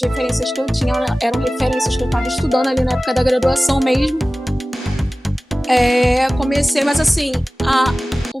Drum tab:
HH |xxxxxxxxxxxxxxxx|xxxxxxxxxxxxxxxx|xxxxxxxxxxxxxxxx|xxxxxxxxxxxxxxxx|
SD |----------------|----------------|----o-------o---|----o-------oooo|
BD |o-----o-------o-|o-------------o-|o-----o-------o-|o-----o---------|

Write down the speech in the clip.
referências que eu tinha eram referências que eu estava estudando ali na época da graduação mesmo. É, comecei, mas assim, a, o